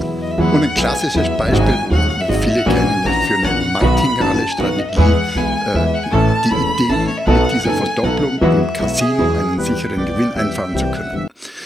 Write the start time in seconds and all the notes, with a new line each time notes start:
Already playing: F#3
0.00 E2 E3 F#3 G#3 B3 E4 G#4
0.22 D#5
0.31 E5
0.38 E2 E3 F#3 G#3 B3 E4 G#4 F#5
0.76 B1 B2 F#3 G#3 B3 E4 G#4 G#5
1.14 E2 E3 F#3 G#3 B3 E4 G#4 E5
1.38 F1
1.43 F#1
1.47 G1
1.52 G#1 G#2 F#3 G#3 C4 D#4 F#4 G#4 G#5
1.90 D#1 D#2 F#3 G#3 C4 D#4 F#4 G#4 F#5
2.21 E5
2.28 G#1 G#2 F#3 G#3 C4 D#4 F#4 G#4 D#5
2.49 E5
2.58 F#5
2.66 A#1 A#2 E3 A#3 C#4 E4 F#4 G#5
3.04 A#1 A#2 E3 A#3 C#4 E4 F#4 A#5
3.42 A#1 A#2 E3 A#3 C#4 E4 F#4 F#5
3.81 B1 B2 D#3 F#3 B3 D#4 F#4 B5
4.20 F#1 F#2 D#3 F#3 B3 D#4 F#4 A5
4.50 G#5
4.58 B1 B2 D#3 F#3 B3 D#4 F#4 F#5
4.79 D#5
4.89 E5
4.96 E2 E3 G#3 B3 E4 G#4 F#5
5.35 B1 B2 E3 G#3 B3 E4 G#4 G#5
5.74 E2 E3 G#3 B3 E4 G#4 E5
5.94 F#5
6.03 G#5
6.12 A1 A2 E3 A3 C#4 E4 A4 A5
6.50 E1 E2 E3 A3 C#4 E4 A4 B5
6.89 A1 A2 E3 A3 C#4 E4 A4 A5
7.08 C#5
7.17 E5
7.26 B1 B2 F#3 B3 D#4 A4 F#5
7.64 F#1 F#2 F#3 B3 D#4 A4 G#5
8.03 B1 B2 F#3 B3 D#4 A4 F#5
8.41 E2 E3 F#3 G#3 B3 E4 F#4 G#4 E5
8.79 B1 B2 F#3 G#3 B3 E4 F#4 G#4
9.00 G#4
9.18 E2 E3 F#3 G#3 B3 E4 F#4 G#4
9.57 E2 E3 G3 B3 G4 B4 G5
9.96 B1 B2 E3 G3 B3 G4 D5
10.34 E2 E3 G3 B3 G4 E5
10.73 C2 C3 E3 G3 C4 G4 E5 G5
10.95 F#5
11.12 G1 G2 E3 G3 C4 G4 E5